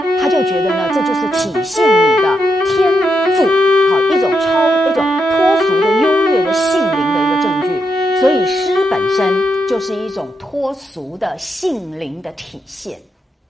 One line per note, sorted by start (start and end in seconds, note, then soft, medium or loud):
0.05 0.66 F#4 medium
0.69 0.89 E4 medium
0.90 1.32 D4 medium
1.32 1.40 E4 medium
1.54 1.62 F#4 medium
1.75 2.17 A4 medium
2.17 2.39 G4 medium
2.40 2.60 F#4 medium
2.60 3.03 G4 medium
3.03 3.25 E4 medium
3.25 3.46 F#4 medium
3.46 4.09 G4 medium
4.12 4.33 F#4 medium
4.32 4.96 E4 medium
4.98 5.18 D4 medium
5.18 5.61 E4 medium
5.60 5.82 G4 medium
5.82 6.04 A4 medium
6.03 6.25 G4 medium
6.26 6.48 F#4 medium
6.47 6.91 E4 medium
6.93 7.60 D4 medium
7.61 7.83 F#4 medium
7.84 8.73 F#4 medium
8.75 10.11 G4 medium